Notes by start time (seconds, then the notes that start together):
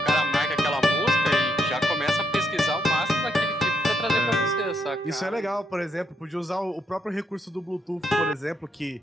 Already playing: D5
0.08 C5
0.34 D5
0.58 D#5
0.83 D5
1.07 C5
1.26 D#5
1.32 D5
1.58 D#5
1.82 D5
2.08 D5
2.34 D#5
2.59 D5
2.85 C5
3.10 D#5
3.35 D5
3.61 C5
3.85 D5
4.10 C5
4.32 G4
8.03 C5
8.11 G#4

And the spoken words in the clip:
cara marca aquela música e já começa a pesquisar o máximo daquele tipo pra trazer É. pra você, saca? Isso é legal, por exemplo, podia usar o próprio recurso do Bluetooth, por exemplo, que